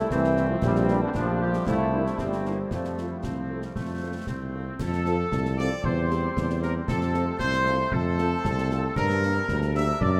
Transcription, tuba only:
0.11 C2
0.62 A#1
1.15 A#1
1.67 C2
2.20 G1
2.72 F2
3.24 C2
3.76 F2
4.28 C2
4.81 F2
5.32 C2
5.85 E2
6.37 E2
6.89 F2
7.41 C2
7.92 F2
8.45 C2
8.96 G2
9.48 D2
10.01 F#2

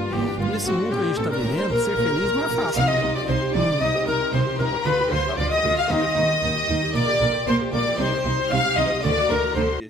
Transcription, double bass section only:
0.13 G1
0.39 G1
0.65 A1
0.91 A1
1.18 A1
1.44 A1
1.70 A#1
1.97 A#1
2.23 A#1
2.50 A#1
2.76 C2
3.03 C2
3.29 C2
3.55 C2
3.81 C2
4.07 C2
4.33 C2
4.59 C2
4.86 D2
5.12 D2
5.38 D2
5.64 D2
5.90 D#2
6.16 D#2
6.42 D#2
6.68 D#2
6.95 A#1
7.21 A#1
7.47 A#1
7.73 A#1
7.99 C2
8.25 C2
8.51 C2
8.77 C2
9.04 D2
9.30 D2
9.56 D2

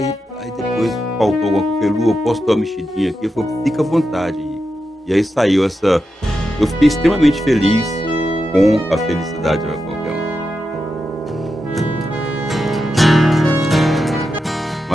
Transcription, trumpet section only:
0.58 B4 F#5
3.35 B4 F#5
6.22 G#4
6.69 B4
7.59 B4
8.05 E5
8.51 E5
8.74 D#5
8.95 B4
9.41 G#4
9.86 G#4
11.63 E4
12.09 G#4
12.96 G#4
13.42 C#5
13.85 C#5
14.11 B4
14.32 G#4

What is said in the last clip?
ir. Aí depois faltou alguma coisa. Eu falei, Lu, eu posso dar uma mexidinha aqui? Ele falou, fica à vontade, Henrique. E aí saiu essa. Eu fiquei extremamente feliz com a felicidade para qualquer um. Um